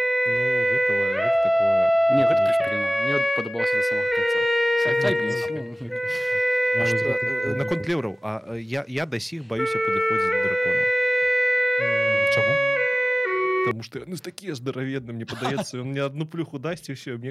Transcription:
clarinet
Already playing: B4
1.19 E5
2.60 C#5
3.59 B4
4.12 A#4
5.90 B4
9.58 A4
10.33 B4
11.81 C#5
12.77 B4
13.26 F#4

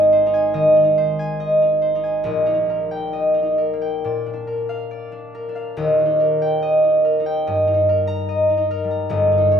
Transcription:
harp
Already playing: G#1 G#2 D#4 C5 D#5 G#5
0.12 C5
0.26 D#4
0.34 G#5
0.54 D#3 D#5
0.76 D#4
0.83 D#4
0.98 C5
1.19 G#5
1.40 D#5
1.62 D#4
1.82 C5
1.95 D#4
2.03 G#5
2.24 A#1 A#2 D#5
2.46 D#4
2.54 D#4
2.70 A#4
2.91 G5
3.13 D#5
3.34 D#4
3.43 D#4
3.58 A#4
3.73 A#3
3.82 G5
4.04 A#2 D5
4.26 D4
4.33 D4
4.47 A#4
4.69 F5
4.91 D5
5.12 D4
5.35 A#4
5.49 D4
5.55 F5
5.77 D#1 D#2 D#5
5.99 D#4
6.05 D#4
6.20 A#4
6.42 G5
6.62 D#5
6.84 D#4
7.05 A#4
7.20 D#4
7.26 G5
7.47 G2 D#5
7.67 D#4
7.74 D#4
7.89 A#4
8.07 A#5
8.29 D#5
8.50 D#4
8.57 D#4
8.71 A#4
8.84 G3
8.91 A#5
9.09 G1 G2 D#5
9.32 D#4
9.38 D#4
9.51 C#5

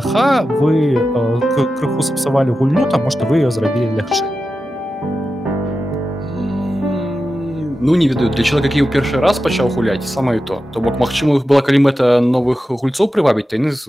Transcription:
grand piano
0.04 C3 E3 G3
0.50 A3 A4
0.96 B3 B4
1.41 C4 C5
1.85 C3 E3 G3
2.75 G2 D3 B3 D4 D5
3.20 E4 E5
3.65 D4 D5
4.11 G4 G5
5.02 G2 D3 B3
5.45 G1 G2
5.91 D3
6.37 B3
6.82 D4
8.16 D1 D2
8.60 A2
9.04 D3
9.50 F#3
10.83 C2

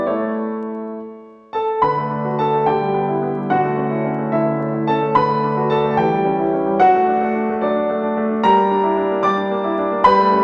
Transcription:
grand piano
0.06 A3 E4 C#5
1.53 A4 A5
1.82 D3 B4 B5
1.97 A3
2.11 D4
2.25 F#4
2.39 D4 A4 A5
2.53 A3
2.66 D3 G4 G5
2.81 G3
2.94 B3
3.08 E4
3.22 B3
3.37 G3
3.50 D3 F#4 F#5
3.63 A3
3.77 C#4
3.90 E4
4.05 C#4
4.18 A3
4.32 D3 E4 E5
4.46 C#4
4.60 A3
4.74 E4
4.87 C#4 A4 A5
5.02 A3
5.15 D3 B4 B5
5.28 A3
5.42 D4
5.57 F#4
5.70 D4 A4 A5
5.84 A3
5.91 A5
5.97 E3 G4 G5
6.12 G3
6.25 C#4
6.39 E4
6.53 C#4
6.66 G3
6.80 F#3 F#4 F#5
6.94 A3
7.07 D4
7.21 A3
7.35 D4
7.49 A3
7.61 F#3 D4 D5
7.75 D4
7.90 A3
8.03 D4
8.17 A3
8.30 D4
8.43 G3 A#4 A#5
8.57 A#3
8.71 D4
8.84 E4
8.97 D4
9.10 A#3
9.23 G3 D5 D6
9.36 D4
9.51 A#3
9.64 E4
9.78 D4
9.91 A#3
10.04 G3 B4 B5
10.18 A3
10.32 C#4

